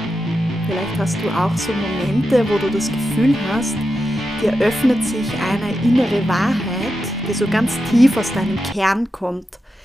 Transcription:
\new Staff \with { instrumentName = "Distorted electric guitar" } { \clef bass \time 4/4 \key e \mixolydian \tempo 4 = 138 <a, e>8 <a, e>8 <a, e>8 <a, e a>8 <a, e>8 <a, e a>8 <a, e>8 <d a d'>8 | <d a d'>8 <d a>8 <d a>8 <d a d'>8 <d a>8 <d a>8 <d a>8 <d a d'>8 | <d a>8 <d a>8 <d a>8 <d a d'>8 <d a>8 <d a d'>8 <d a>8 <d a>8 | <e gis b>8 <e gis>8 <e gis>8 <e gis b>8 <e gis>8 <e gis>8 <e gis>8 <e gis b>8 |
<e gis>8 <e gis>8 <e gis>8 <e gis b>8 <e gis>8 <e gis b>8 <e gis>8 <fis, cis fis>8 | }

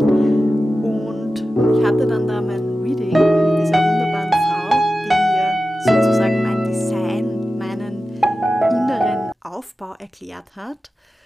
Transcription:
<<
  \new Staff \with { instrumentName = "Grand piano" } { \time 4/4 \key e \major \tempo 4 = 77 r1 | dis''8. fis''8. gis''8 gis''8 fis''4 e''8~ | e''8 r2. r8 | }
  \new Staff \with { instrumentName = "Felt piano" } { \time 4/4 \key e \major << { <gis e'>16 r2. r8. | r1 | r2 r8 gis''16 fis''16 e''8 fis''8 | } \\ { <d a cis' fis'>2 <b, b dis' a'>2 | <e dis' fis' gis'>2.~ <e dis' fis' gis'>8 <b, a dis' e' cis''>8~ | <b, a dis' e' cis''>2.~ <b, a dis' e' cis''>8 r8 | } >> }
>>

